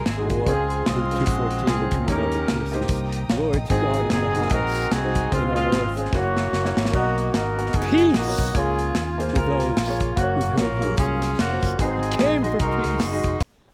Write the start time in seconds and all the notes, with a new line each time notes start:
Already playing: D#5 G#5 C6 D#6
0.06 G#1 C4 G#4, snare, closed hi-hat
0.17 G#3 D#4 F#4 G#4
0.30 kick, closed hi-hat
0.45 C#2 C#3 G#3 C4 F4 G#4 C5 F5, kick, closed hi-hat
0.70 closed hi-hat
0.86 C2 G#3 C4 F4, snare, closed hi-hat
1.11 C#3 G#3 F4 C5, closed hi-hat
1.19 snare
1.24 A#1 C4 F#4, kick, closed hi-hat
1.51 closed hi-hat
1.65 C2 C4 F4 G#4, snare, closed hi-hat
1.80 G#3 C#4 F4 C5
1.91 C#2, kick, closed hi-hat
2.06 D#2 D#3 A#3 C#4 D#4 G4 A#4 C#5 G5 A#5 D#6, kick, closed hi-hat
2.32 closed hi-hat
2.48 C#2, snare, closed hi-hat
2.72 A#3 D#4 G4 C5, closed hi-hat
2.81 snare
2.88 C2, kick, closed hi-hat
3.12 closed hi-hat
3.29 A#1 C#5 F5, snare, closed hi-hat
3.53 D#5 G5, kick, closed hi-hat
3.69 G#1 G#2 G#3 C4 D#4 F#4 G#4 C5 F#5 G#5 C6, kick, closed hi-hat
3.94 closed hi-hat
4.10 F#1 C4 D#4 G#4, snare, closed hi-hat
4.33 G#3 D#4 F#4 G#4, closed hi-hat
4.40 A#4, snare
4.50 A#1 D#4 F#4 A#4, kick, closed hi-hat
4.75 closed hi-hat
4.91 C2 C4 D#4 G#4, snare, closed hi-hat
5.02 G#3 D#4 F#4 C5
5.15 kick, closed hi-hat
5.31 C#2 C#3 G#3 C4 F4 C5 F5, kick, closed hi-hat
5.55 G#3 C4 F4, closed hi-hat
5.72 G#1, snare, closed hi-hat
5.96 G#3 C#4 F4 G#4 C5, closed hi-hat
6.05 snare
6.13 F#1 A#3 C#4 E4 F#4 C#5 E5 F#5, kick, snare
6.37 snare
6.52 F#1, snare
6.64 A#3 E4 F#4 C#5, snare
6.77 G#1, snare
6.85 snare
6.92 B1 B2 A#3 D#4 F#4 A#4 D5 D#5 F#5, kick, crash
6.99 D#5
7.18 closed hi-hat
7.34 G#1 D#4 F#4 A#4, snare, closed hi-hat
7.57 B3 F#4 A#4 F#5, closed hi-hat
7.66 snare
7.73 F#1 D#4 G#4, kick, closed hi-hat
7.98 closed hi-hat
8.14 A#1 A#3 D#4 F#4, snare, closed hi-hat
8.26 B3 F#4 A#4 C#5
8.38 B1, kick, closed hi-hat
8.54 C#2 C#3 A#3 F4 G#4 C#5 F5 G#5, kick, closed hi-hat
8.79 closed hi-hat
8.95 D#2, snare, closed hi-hat
9.18 A#3 F4 G#4 C5, closed hi-hat
9.28 snare
9.35 C#2 F4 A#4, kick, closed hi-hat
9.60 snare, closed hi-hat
9.77 A#1, snare, closed hi-hat
9.87 A#3 F4 G#4 C#5
10.00 kick, closed hi-hat
10.16 F#1 A#3 C#4 F#4 C5 F5, kick, closed hi-hat
10.22 C#5
10.41 closed hi-hat
10.57 A#1 C#4 F4 A#4, snare, closed hi-hat
10.81 F#3 A#3 F4 G#4, closed hi-hat
10.97 C2 C#4 F4 G#4, kick, closed hi-hat
11.22 snare, closed hi-hat
11.39 F1 A#3 C#4 F#4, snare, closed hi-hat
11.50 A#3 F4 F#4 C5
11.63 F#1, kick, closed hi-hat
11.78 G#1 G#2 G#3 C4 D#4 F#4 G#4 B4 D#5 G#5 C6, kick, closed hi-hat
11.82 G#4 C5
12.03 closed hi-hat
12.19 A#1, snare, closed hi-hat
12.42 G#3 D#4 F#4 D#5, closed hi-hat
12.59 C2 D#4 F#4 A#4, kick, closed hi-hat
12.84 C#2, snare, closed hi-hat
13.00 F#1, snare, closed hi-hat
13.11 G#3 D#4 F#4 D#5
13.23 F1, kick, closed hi-hat